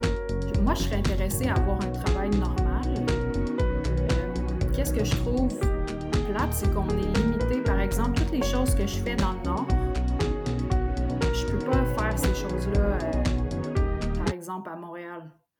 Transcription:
Already playing: analog polysynth A#3 C#4 F#4 C#5
0.02 analog synth bass F#1, grand piano A#4, kick, snare, clap, closed hi-hat
0.16 closed hi-hat
0.29 analog synth bass F#1, closed hi-hat
0.42 closed hi-hat
0.54 analog synth bass F#1, kick, closed hi-hat
0.67 closed hi-hat
0.80 analog synth bass F#1, snare, closed hi-hat
0.93 analog synth bass F#1, closed hi-hat
1.05 analog synth bass F#1, kick, snare, clap, closed hi-hat
1.18 closed hi-hat, high tom
1.31 analog synth bass F#1, analog polysynth A#3 C#4 F#4 C#5, closed hi-hat, mid tom
1.43 closed hi-hat, mid tom
1.55 analog synth bass B1, analog polysynth B2 B3 D#4 F#4 C#5, string machine D#3 B3 C#4 F#4, grand piano F#4, kick, closed hi-hat
1.82 analog synth bass B1, clap, closed hi-hat
1.94 closed hi-hat
2.06 analog synth bass B1, grand piano G#4, kick, snare, clap, closed hi-hat
2.32 analog synth bass B1, snare, closed hi-hat
2.45 closed hi-hat
2.56 analog synth bass B1, grand piano F#4, kick, closed hi-hat
2.83 analog synth bass B1, closed hi-hat
2.96 analog synth bass B1, closed hi-hat
3.07 analog synth bass B1, grand piano A#4, kick, snare, clap, closed hi-hat
3.21 closed hi-hat
3.34 analog synth bass F#1, analog polysynth B2 B3 D#4 F#4 C#5, closed hi-hat
3.47 closed hi-hat
3.58 analog synth bass B1, analog polysynth B2 B3 D#4 F#4 C#5, grand piano B4, kick, closed hi-hat
3.85 analog synth bass B1, clap, closed hi-hat
3.98 closed hi-hat
4.09 analog synth bass B1, grand piano B4, kick, snare, clap, closed hi-hat
4.36 analog synth bass B1, closed hi-hat
4.49 closed hi-hat
4.61 analog synth bass B1, kick, closed hi-hat
4.87 analog synth bass B1, closed hi-hat
4.99 analog synth bass B1, closed hi-hat
5.12 analog synth bass B1, kick, snare, clap, closed hi-hat
5.25 closed hi-hat
5.37 analog synth bass F#1, analog polysynth B3 D#4 F#4 C#5, closed hi-hat
5.50 closed hi-hat
5.61 analog synth bass D#1, analog polysynth D#3 A#3 D#4 D#5 G5, string machine A#3 G5, grand piano G4, kick, closed hi-hat
5.88 analog synth bass D#1, clap, closed hi-hat
6.01 closed hi-hat
6.12 analog synth bass D#1, grand piano G#4, kick, snare, clap, closed hi-hat
6.39 analog synth bass D#1, snare, closed hi-hat
6.52 closed hi-hat
6.63 analog synth bass D#1, grand piano G4, kick, closed hi-hat
6.89 analog synth bass D#1, grand piano G#4, closed hi-hat
7.03 analog synth bass D#1, closed hi-hat
7.14 analog synth bass D#1, grand piano A#4, kick, snare, clap, closed hi-hat
7.28 closed hi-hat
7.39 analog synth bass A#1, analog polysynth A#3 D#4 G4 D#5, grand piano B4, closed hi-hat
7.53 closed hi-hat
7.65 analog synth bass F#1, string machine C#3 F#3 F#4, analog polysynth A#3 C#4 F#4 C#5, grand piano A#4, kick, closed hi-hat
7.92 analog synth bass F#1, clap, closed hi-hat
8.04 closed hi-hat
8.17 analog synth bass F#1, kick, snare, clap, closed hi-hat
8.41 analog synth bass F#1, grand piano C#5, closed hi-hat
8.55 closed hi-hat
8.68 analog synth bass F#1, kick, closed hi-hat
8.81 closed hi-hat
8.93 analog synth bass F#1, closed hi-hat
9.06 analog synth bass F#1, closed hi-hat
9.19 analog synth bass F#1, kick, snare, clap, closed hi-hat
9.32 closed hi-hat
9.44 analog synth bass C#2, analog polysynth A#3 C#4 F#4 C#5, closed hi-hat
9.57 closed hi-hat
9.68 analog synth bass B1, analog polysynth B2 B3 D#4 F#4 C#5, string machine D#3 B3 C#4, grand piano F#4, kick, closed hi-hat
9.95 analog synth bass B1, clap, closed hi-hat
10.08 closed hi-hat
10.19 analog synth bass B1, grand piano G#4, kick, snare, clap, closed hi-hat
10.46 analog synth bass B1, snare, closed hi-hat
10.59 closed hi-hat
10.70 analog synth bass B1, grand piano F#4, kick, closed hi-hat
10.97 analog synth bass B1, closed hi-hat
11.10 analog synth bass B1, closed hi-hat
11.21 analog synth bass B1, grand piano A#4, kick, snare, clap, closed hi-hat
11.35 closed hi-hat
11.48 analog synth bass F#1, analog polysynth B2 B3 D#4 F#4 C#5, closed hi-hat
11.61 closed hi-hat
11.71 analog synth bass B1, analog polysynth B2 B3 D#4 F#4 C#5, string machine G#4, grand piano B4, kick, closed hi-hat
11.99 analog synth bass B1, clap, closed hi-hat
12.11 closed hi-hat
12.22 analog synth bass B1, grand piano B4, kick, snare, clap, closed hi-hat
12.49 analog synth bass B1, closed hi-hat
12.62 closed hi-hat
12.75 analog synth bass B1, kick, closed hi-hat
13.00 analog synth bass B1, closed hi-hat
13.13 analog synth bass B1, closed hi-hat
13.26 analog synth bass B1, kick, snare, clap, closed hi-hat
13.38 closed hi-hat
13.51 analog synth bass F#1, analog polysynth B3 D#4 F#4 C#5, closed hi-hat
13.64 closed hi-hat
13.75 analog synth bass D#1, analog polysynth D#3 A#3 D#4 G4 D#5, string machine D#3 G3 A#3 G4, grand piano G4, kick, closed hi-hat
14.02 analog synth bass D#1, clap, closed hi-hat
14.15 closed hi-hat
14.26 analog synth bass D#1, grand piano G#4, kick, snare, clap, closed hi-hat

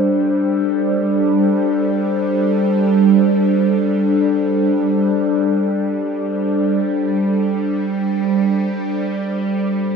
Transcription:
Already playing: ambient pad G3 D4 A4 C5, synth drone G3
9.75 ambient pad A#2
9.82 ambient pad A#3
9.89 ambient pad F4

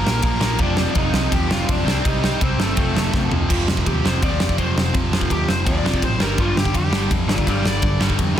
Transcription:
Already playing: overdriven electric guitar A#2 F3 A#3, lead electric guitar A#4 A#5
0.04 picked electric bass A#1, distorted electric guitar A#2 F3 A#3, snare
0.22 picked electric bass A#1, distorted electric guitar A#2 F3 A#3, lead electric guitar A#4 A#5, kick, ride
0.40 picked electric bass A#1, distorted electric guitar A#2 F3 A#3, overdriven electric guitar A#2 F3 A#3, snare
0.58 picked electric bass F1, distorted electric guitar F2 C3 F3, overdriven electric guitar F2 C3, lead electric guitar D4 D5, kick, ride
0.63 overdriven electric guitar F3
0.76 distorted electric guitar F2 C3 F3, snare
0.94 picked electric bass F1, distorted electric guitar F2 C3 F3, lead electric guitar D#4 D#5, kick, ride
1.12 picked electric bass C2, distorted electric guitar F2 C3 F3, snare
1.30 picked electric bass D#2, distorted electric guitar F2 C3 F3, lead electric guitar G4 G5, kick, ride
1.47 picked electric bass F1, distorted electric guitar F2 C3 F3, lead electric guitar F4, snare
1.52 lead electric guitar F5
1.68 picked electric bass F1, distorted electric guitar F2 C3 F3, lead electric guitar D4 D5, kick, ride
1.85 picked electric bass C2, overdriven electric guitar C3 G3, distorted electric guitar C3 G3 C4, snare
1.89 overdriven electric guitar C4
2.04 picked electric bass C2, distorted electric guitar C3 G3 C4, lead electric guitar D#4 D#5, kick, ride
2.22 distorted electric guitar C3 G3 C4, snare
2.40 picked electric bass C2, distorted electric guitar C3 G3 C4, lead electric guitar C4 C5, kick, ride
2.58 picked electric bass G1, distorted electric guitar C3 G3 C4, lead electric guitar A3, snare
2.63 lead electric guitar A4
2.75 picked electric bass F1, overdriven electric guitar F2 C3 F3, distorted electric guitar F2 C3 F3, kick, ride
2.94 picked electric bass F1, distorted electric guitar F2 C3 F3, snare
3.13 picked electric bass F1, distorted electric guitar F2 C3 F3, kick, snare
3.30 picked electric bass F1, distorted electric guitar F2 C3 F3, floor tom
3.48 picked electric bass F1, distorted electric guitar F2 C3 F3, overdriven electric guitar F2 C3 F3, kick, crash
3.68 picked electric bass F1, overdriven electric guitar F2 C3, snare
3.77 kick
3.86 picked electric bass D#2, overdriven electric guitar F2 C3, lead electric guitar G4, kick, ride
4.04 picked electric bass F1, overdriven electric guitar F2 C3 F3, lead electric guitar C5, snare
4.21 picked electric bass D#2, distorted electric guitar F2 C3 F3, overdriven electric guitar F2 C3, lead electric guitar D5, kick, ride
4.40 picked electric bass F1, overdriven electric guitar F2 C3, snare
4.49 kick
4.58 picked electric bass F1, overdriven electric guitar F2 C3 F3, lead electric guitar C5, kick, ride
4.76 picked electric bass F1, overdriven electric guitar F2 C3, snare
4.92 picked electric bass F1, distorted electric guitar F2 C3 F3, overdriven electric guitar F2 C3, kick, ride
5.12 picked electric bass F1, overdriven electric guitar F2 C3 F3, snare
5.21 kick
5.30 picked electric bass D#2, overdriven electric guitar F2 C3, lead electric guitar G4, kick, ride
5.48 picked electric bass F1, overdriven electric guitar F2 C3, lead electric guitar C5, snare
5.64 picked electric bass D#2, distorted electric guitar F2 C3 F3, overdriven electric guitar F2 C3, lead electric guitar D5, kick, ride
5.84 picked electric bass F1, overdriven electric guitar F2 C3 F3, snare
5.94 kick
6.02 picked electric bass A1, overdriven electric guitar F2 C3, lead electric guitar C5, kick, ride
6.18 picked electric bass G1, distorted electric guitar G2 D3 G3, overdriven electric guitar G2 D3, lead electric guitar A#4, snare
6.23 overdriven electric guitar G3
6.38 picked electric bass G1, overdriven electric guitar G2 D3 G3, lead electric guitar F4, kick, ride
6.57 picked electric bass G1, overdriven electric guitar G2 D3, lead electric guitar G4, snare
6.65 kick
6.74 picked electric bass F2, overdriven electric guitar G2 D3, lead electric guitar G4, kick, ride
6.91 picked electric bass G1, overdriven electric guitar G2 D3 G3, distorted electric guitar G2 D3 G3, snare
7.10 picked electric bass F2, overdriven electric guitar G2 D3, kick, ride
7.28 picked electric bass G1, overdriven electric guitar G2 D3, lead electric guitar F4 D5, snare
7.38 kick
7.46 picked electric bass G1, overdriven electric guitar G2 D3 G3, lead electric guitar D5 F5, kick, ride
7.63 picked electric bass G1, distorted electric guitar G2 D3 G3, overdriven electric guitar G2 D3, lead electric guitar D5, snare
7.82 picked electric bass G1, overdriven electric guitar G2 D3, kick, ride
8.00 picked electric bass G1, overdriven electric guitar G2 D3 G3, snare
8.10 kick
8.18 picked electric bass F2, overdriven electric guitar G2 D3, kick, ride
8.36 overdriven electric guitar G2 D3, distorted electric guitar G3

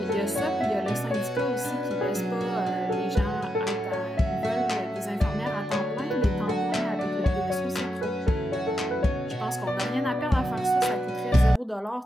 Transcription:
Already playing: twelve-string acoustic guitar F#2 F#3 A3 C#4 F#4, upright piano B4
0.09 twelve-string acoustic guitar E3, upright piano A4
0.36 twelve-string acoustic guitar F#4, upright piano C#5
0.60 twelve-string acoustic guitar A3, upright piano E5
0.86 twelve-string acoustic guitar B2, upright piano D5
1.11 twelve-string acoustic guitar B2 F#4, upright piano C#5
1.37 twelve-string acoustic guitar C#4, upright piano B4
1.64 twelve-string acoustic guitar D4
1.91 twelve-string acoustic guitar C#4
2.01 upright piano G#4
2.15 twelve-string acoustic guitar F#3
2.41 twelve-string acoustic guitar F#4
2.66 twelve-string acoustic guitar D4
2.89 twelve-string acoustic guitar C#4, upright piano A4
3.15 twelve-string acoustic guitar A2 F#4, upright piano B4, kick
3.42 twelve-string acoustic guitar C#4
3.55 upright piano A4
3.68 twelve-string acoustic guitar A3, clap
3.92 twelve-string acoustic guitar C#4, upright piano C#5
4.17 twelve-string acoustic guitar F#3, upright piano E5, kick
4.43 twelve-string acoustic guitar F#4, upright piano E5
4.70 twelve-string acoustic guitar A3, clap
4.96 twelve-string acoustic guitar C#4
5.20 twelve-string acoustic guitar D3 F#4, upright piano D5, kick
5.46 twelve-string acoustic guitar D4, upright piano D5
5.71 twelve-string acoustic guitar A3, upright piano C#5, clap
5.98 twelve-string acoustic guitar D4
6.10 upright piano B4
6.22 twelve-string acoustic guitar F#3, upright piano B4, kick
6.48 twelve-string acoustic guitar F#4, upright piano A4
6.72 twelve-string acoustic guitar A3, upright piano E5, clap
6.99 twelve-string acoustic guitar D4, upright piano D5
7.24 twelve-string acoustic guitar F#2 F#4, upright piano C#5, kick
7.50 twelve-string acoustic guitar C#4, upright piano C#5
7.76 twelve-string acoustic guitar A3, clap
8.01 twelve-string acoustic guitar C#4, upright piano B4
8.27 twelve-string acoustic guitar E3, upright piano A4, kick
8.52 twelve-string acoustic guitar F#4, upright piano C#5
8.67 upright piano A4
8.79 twelve-string acoustic guitar A3, clap
8.91 upright piano B4
9.03 twelve-string acoustic guitar B2, upright piano C#5, kick
9.30 twelve-string acoustic guitar B2 F#4
9.67 upright piano D5
9.80 twelve-string acoustic guitar D4, clap
10.05 upright piano D5
10.19 upright piano D5
10.32 twelve-string acoustic guitar F#3, kick
10.57 twelve-string acoustic guitar F#4
10.82 twelve-string acoustic guitar D4, upright piano B4, clap
11.08 twelve-string acoustic guitar C#4
11.32 fingered electric bass B1, twelve-string acoustic guitar B2 F#4, upright piano D5, kick, crash

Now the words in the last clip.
Il y a ça, puis il y a le syndicat aussi qui laisse pas euh, les gens être à... Ils veulent des infirmières à temps plein, mais temps plein avec le TSO, c'est trop. Je pense qu'on n'a rien à perdre à faire ça. Ça coûterait zéro dollar.